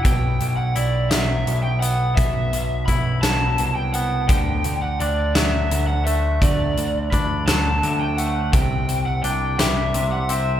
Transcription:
<<
  \new Staff \with { instrumentName = "Lead electric guitar" } { \time 6/8 \key b \phrygian \tempo 4. = 57 g''8. fis''16 d''8 e''8. g''16 fis''8 | e''4 b''8 a''8. g''16 fis''8 | g''8. fis''16 d''8 e''8. fis''16 e''8 | d''4 b''8 a''8. g''16 fis''8 |
g''8. fis''16 g''8 e''8. fis''16 e''8 | }
  \new Staff \with { instrumentName = "Clean electric guitar" } { \clef bass \time 6/8 \key b \phrygian b,4 e'8 fis8 b,8 b8 | b,4 e'8 fis8 b,8 b8 | d4 d'8 fis8 d8 a8 | d4 d'8 fis8 d8 a8 |
c4 d'8 g8 c8 c'8 | }
  \new Staff \with { instrumentName = "Picked electric bass" } { \clef bass \time 6/8 \key b \phrygian b,,8 b,,8 b,,8 b,,8 b,,4 | b,,8 b,,8 b,,8 b,,8 c,4 | d,8 d,8 d,8 d,8 d,4 | d,8 d,8 d,8 d,8 d,4 |
c,8 c,8 c,8 c,8 c,4 | }
  \new DrumStaff \with { instrumentName = "Drums" } \drummode { \time 6/8 <hh bd>8 hh8 hh8 <hh sn>8 hh8 hh8 | <hh bd>8 hh8 <hh bd>8 <hh sn>8 hh8 hh8 | <hh bd>8 hh8 hh8 <hh sn>8 hh8 hh8 | <hh bd>8 hh8 <hh bd>8 <hh sn>8 hh8 hh8 |
<hh bd>8 hh8 hh8 <hh sn>8 hh8 hh8 | }
>>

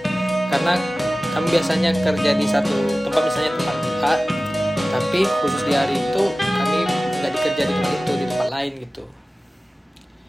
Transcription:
<<
  \new Staff \with { instrumentName = "Tenor saxophone" } { \time 9/8 \key gis \minor \tempo 4. = 85 dis'4 cis'8 b8 dis'4. r4 | dis'4 cis'4 b8. e'16 dis'4 r8 | dis'4 cis'4 b8. dis'16 fis'4 r8 | gis'4 fis'4 dis'8. gis'16 fis'4 r8 | }
  \new Staff \with { instrumentName = "Twelve-string acoustic guitar" } { \time 9/8 \key gis \minor r8 dis'8 b8 cis'8 dis'8 b8 cis'8 b8 dis'8 | r8 dis'8 b8 cis'8 dis'8 b8 cis'8 b8 dis'8 | r8 dis'8 b8 cis'8 dis'8 b8 cis'8 b8 dis'8 | r8 dis'8 b8 cis'8 dis'8 b8 cis'8 b8 dis'8 | }
  \new Staff \with { instrumentName = "Upright bass" } { \clef bass \time 9/8 \key gis \minor b,,2 r8 b,,4 fis,4 | gis,,2 r8 dis,8 r8 gis,,8 r8 | gis,,2 r8 gis,,4 dis,4 | b,,2 r8 fis,8 r8 b,,8 r8 | }
  \new DrumStaff \with { instrumentName = "Drums" } \drummode { \time 9/8 <hh bd>8 hh8 <hh sn>8 hh8 <hh bd>8 <hh bd sn>8 <hh sn>8 hh8 hh8 | <hh bd>8 hh8 <hh sn>8 hh8 <hh sn>8 <hh bd>8 <hh sn>8 <hh bd>8 <hh sn>8 | <hh bd>8 <hh sn>8 <hh sn>8 hh8 hh8 <hh bd>8 <hh sn>8 <hh bd>8 <hh sn>8 | <hh bd>8 hh8 <hh sn>8 hh8 hh8 <hh bd>8 <hh sn>8 <hh bd sn>8 hh8 | }
>>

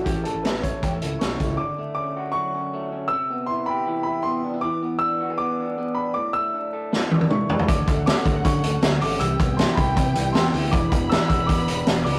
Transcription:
<<
  \new Staff \with { instrumentName = "Upright piano" } { \time 4/4 \key d \major \tempo 4 = 158 g'8 a'8 b'8 cis''4. cis'''4 | d'''4 d'''4 cis'''2 | e'''4 c'''8 b''4 b''8 c'''4 | d'''4 e'''4 d'''4. b''8 |
d'''8 e'''4 r4. cis'''4 | d'''4 d'''4 cis'''4. d'''8 | e'''4 c'''8 b''4. c'''4 | d'''4 e'''8 e'''8 d'''4. d'''8 | }
  \new Staff \with { instrumentName = "Violin section" } { \time 4/4 \key d \major r1 | r1 | r1 | r1 |
r1 | fis''1 | g''1 | b''1 | }
  \new Staff \with { instrumentName = "Clean electric guitar" } { \time 4/4 \key d \major <a, cis' e' a'>8 cis'8 a'8 e'8 g'16 a'16 e'8 cis'8 e'8 | d8 a8 cis'8 fis'8 fis8 cis'8 a8 cis'8 | c8 b8 e'8 g'8 e8 e'8 b8 d'16 e'16 | e8 b8 d'8 fis'16 gis'16 b8 d'8 b8 d'8 |
a,8 a8 d'8 a'8 e8 d'8 a8 d'8 | d8 a8 cis'8 fis'8 fis8 cis'8 a8 cis'8 | c8 b8 e'8 g'8 e8 d'16 e'16 b8 e'8 | e8 b8 d'8 fis'16 gis'16 b8 d'8 b8 d'8 | }
  \new Staff \with { instrumentName = "Steel-string acoustic guitar" } { \time 4/4 \key d \major <a, e a cis' e' a'>8 <a cis' e' a'>8 <a cis'>8 <a cis' e' a'>8 <a, e a cis' e' a'>8 <a cis' e' a'>8 <a cis' e' a'>8 <a cis' e' a'>8 | r1 | r1 | r1 |
r1 | <d fis a cis' a'>8 <a cis' a'>8 <d fis a cis' a'>8 <a cis' a'>8 <fis a cis' a'>8 <a cis' a'>8 <d fis a cis' a'>8 <a cis' a'>8 | <c e b e' g'>8 <b e' g'>8 <c e b e' g'>8 <b e' g'>8 <e b e' g'>8 <b e' g'>8 <c e b e' g'>8 <b e' g'>8 | <e b d' gis'>8 <b d' gis'>8 <e b d' gis'>8 <b d' gis'>8 <e b d' gis'>8 <b d' gis'>8 <e b d' gis'>8 <b d' gis'>8 | }
  \new Staff \with { instrumentName = "Fingered electric bass" } { \clef bass \time 4/4 \key d \major a,,8 r16 a,,4~ a,,16 e,8 cis,8 b,,8 cis,8 | r1 | r1 | r1 |
r1 | d,8 d,8. r16 d,8 d8 d,8 d,8 a,,8 | c,8 c,8. r16 c,8 c8 c,8 e,8 d,8 | e,,8 e,,8. r16 e,,8 e,8 e,,8 e,,8 cis,8 | }
  \new DrumStaff \with { instrumentName = "Drums" } \drummode { \time 4/4 <hh bd>8 hh8 <hh sn>8 <hh bd>8 <hh bd>8 hh8 <hh sn>8 <hh bd>8 | r4 r4 r4 r4 | r4 r4 r4 r4 | r4 r4 r4 r4 |
r4 r4 sn8 tommh16 tommh16 toml8 tomfh16 tomfh16 | <hh bd>8 <hh bd>8 <hh sn>8 <hh bd>8 <hh bd>8 hh8 <hh sn>8 hho8 | hh8 <hh bd>8 <hh sn>8 <hh bd>8 <hh bd>8 hh8 <hh sn>8 hho8 | <hh bd>8 <hh bd>8 <hh sn>8 <hh bd>8 <hh bd>8 hh8 <hh sn>8 hho8 | }
>>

